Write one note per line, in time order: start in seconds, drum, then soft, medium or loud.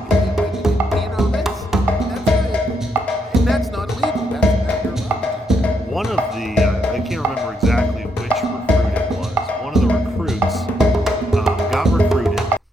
0.11 bombo rim soft
0.11 bombo low loud
0.11 cowbell medium
0.11 djembe tone loud
0.11 high conga soft
0.11 low conga medium
0.11 djembe bass medium
0.11 shekere medium
0.27 djembe slap medium
0.38 cowbell soft
0.38 djembe tone loud
0.38 high conga soft
0.53 high conga medium
0.53 djembe tone medium
0.53 shekere soft
0.65 bombo low loud
0.65 djembe tone loud
0.65 high conga soft
0.65 low conga medium
0.65 shekere medium
0.80 bombo rim medium
0.91 cowbell soft
0.91 djembe slap medium
0.91 djembe tone medium
0.91 djembe bass medium
1.07 bombo rim soft
1.07 djembe slap soft
1.19 bombo low medium
1.19 djembe tone loud
1.19 high conga medium
1.19 low conga medium
1.19 shekere medium
1.34 cowbell soft
1.46 djembe slap loud
1.62 djembe bass soft
1.73 bombo rim soft
1.73 bombo low medium
1.73 djembe slap loud
1.73 low conga medium
1.73 djembe bass soft
1.73 shekere medium
1.88 bombo rim medium
1.88 cowbell soft
1.88 djembe bass medium
2.00 djembe slap soft
2.00 high conga medium
2.00 shekere soft
2.15 bombo rim soft
2.15 djembe slap medium
2.15 shekere soft
2.27 bombo rim soft
2.27 bombo low loud
2.27 cowbell medium
2.27 low conga medium
2.27 djembe bass medium
2.27 shekere medium
2.54 cowbell medium
2.54 high conga soft
2.54 shekere soft
2.68 high conga medium
2.68 djembe tone medium
2.81 shekere medium
2.96 bombo rim medium
2.96 djembe slap medium
2.96 high conga soft
3.08 cowbell medium
3.08 djembe slap soft
3.08 shekere soft
3.34 bombo low loud
3.34 high conga medium
3.34 low conga medium
3.34 djembe bass medium
3.34 shekere medium
3.49 cowbell medium
3.49 djembe slap medium
3.77 djembe slap soft
3.77 djembe tone medium
3.89 djembe slap medium
3.89 shekere medium
4.03 bombo rim medium
4.03 cowbell medium
4.03 high conga soft
4.15 high conga medium
4.15 shekere soft
4.31 djembe slap medium
4.42 bombo rim soft
4.42 bombo low loud
4.42 cowbell medium
4.42 djembe bass medium
4.42 low conga medium
4.42 shekere medium
4.58 djembe slap soft
4.69 cowbell medium
4.69 djembe slap medium
4.69 high conga soft
4.69 shekere soft
4.84 djembe tone medium
4.84 high conga medium
4.96 shekere medium
5.11 bombo rim medium
5.11 djembe slap medium
5.11 high conga soft
5.23 cowbell medium
5.23 djembe slap soft
5.23 shekere soft
5.50 bombo low medium
5.50 high conga medium
5.50 low conga medium
5.50 djembe bass medium
5.50 shekere medium
5.64 cowbell medium
5.64 djembe slap medium
5.92 djembe slap soft
5.92 djembe tone medium
6.04 djembe slap medium
6.04 shekere medium
6.18 bombo rim medium
6.18 cowbell medium
6.18 high conga soft
6.31 shekere soft
6.45 djembe slap medium
6.57 bombo rim soft
6.57 bombo low loud
6.57 cowbell medium
6.57 low conga medium
6.57 djembe bass medium
6.57 shekere medium
6.73 djembe slap soft
6.83 cowbell medium
6.83 djembe slap medium
6.83 high conga soft
6.83 shekere soft
6.98 high conga medium
6.98 djembe tone medium
7.10 shekere medium
7.25 bombo rim medium
7.25 djembe slap medium
7.25 high conga soft
7.37 cowbell soft
7.37 djembe slap soft
7.37 shekere soft
7.63 bombo low loud
7.63 high conga medium
7.63 low conga medium
7.63 djembe bass medium
7.63 shekere medium
7.78 cowbell medium
7.78 djembe slap medium
8.05 djembe slap soft
8.05 djembe tone medium
8.17 djembe slap medium
8.17 shekere medium
8.30 bombo rim medium
8.30 cowbell medium
8.30 high conga soft
8.43 high conga medium
8.43 shekere soft
8.69 bombo rim soft
8.69 bombo low loud
8.69 cowbell medium
8.69 low conga medium
8.69 djembe bass medium
8.69 shekere medium
8.84 bombo rim soft
8.84 djembe slap soft
8.84 high conga soft
8.96 bombo rim soft
8.96 cowbell medium
8.96 djembe slap medium
9.10 bombo rim soft
9.10 high conga medium
9.10 djembe tone medium
9.10 shekere soft
9.23 shekere medium
9.37 bombo rim loud
9.37 djembe slap medium
9.37 shekere soft
9.49 cowbell medium
9.49 djembe slap soft
9.63 bombo rim soft
9.63 djembe slap soft
9.63 high conga soft
9.75 bombo low loud
9.75 high conga medium
9.75 low conga medium
9.75 djembe bass medium
9.75 shekere medium
9.90 cowbell medium
9.90 djembe slap medium
10.03 high conga soft
10.16 djembe bass soft
10.16 low conga soft
10.28 bombo rim soft
10.28 djembe bass medium
10.28 low conga medium
10.28 shekere medium
10.42 bombo rim medium
10.42 cowbell soft
10.42 low conga medium
10.42 djembe bass medium
10.54 djembe slap medium
10.54 high conga medium
10.69 djembe slap medium
10.69 high conga medium
10.80 bombo rim soft
10.80 bombo low loud
10.80 cowbell medium
10.80 djembe tone loud
10.80 low conga medium
10.80 djembe bass medium
10.80 shekere medium
10.95 djembe slap soft
10.95 djembe tone medium
11.06 cowbell medium
11.06 djembe slap medium
11.06 high conga soft
11.06 shekere soft
11.22 high conga medium
11.33 djembe bass medium
11.33 shekere medium
11.46 bombo rim medium
11.46 djembe slap medium
11.46 djembe tone loud
11.46 high conga soft
11.59 cowbell medium
11.59 djembe slap soft
11.59 djembe tone medium
11.59 shekere soft
11.73 djembe slap medium
11.85 bombo low loud
11.85 high conga medium
11.85 low conga medium
11.85 djembe bass medium
11.85 shekere medium
11.99 cowbell medium
11.99 djembe slap medium
11.99 djembe bass medium
12.11 djembe tone loud
12.26 djembe slap soft
12.26 djembe tone medium
12.38 djembe slap medium
12.38 shekere medium
12.52 bombo rim medium
12.52 cowbell medium
12.52 high conga soft